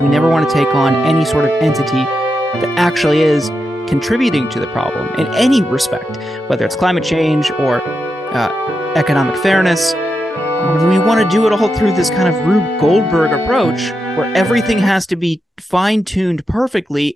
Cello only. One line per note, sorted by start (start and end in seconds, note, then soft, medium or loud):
0.07 0.76 B2 medium
0.89 1.58 B2 medium
1.68 2.40 A#2 soft
2.53 3.29 A#2 soft
3.42 4.18 A2 soft
4.31 5.07 A2 soft
5.19 5.96 A2 soft
6.09 6.86 A2 soft
6.99 7.72 D3 soft
7.86 8.56 D3 soft
8.67 9.39 D3 soft
9.52 10.24 D3 soft
10.36 11.07 D3 soft
11.19 11.88 D3 medium
12.00 12.68 D3 medium
12.81 13.51 D3 medium
13.64 14.34 B2 medium
14.46 14.89 B2 medium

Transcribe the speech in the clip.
We never want to take on any sort of entity that actually is contributing to the problem in any respect, whether yeah. it's climate change or uh, economic fairness. 100%. We want to do it all through this kind of Rube Goldberg approach where everything has to be fine tuned perfectly.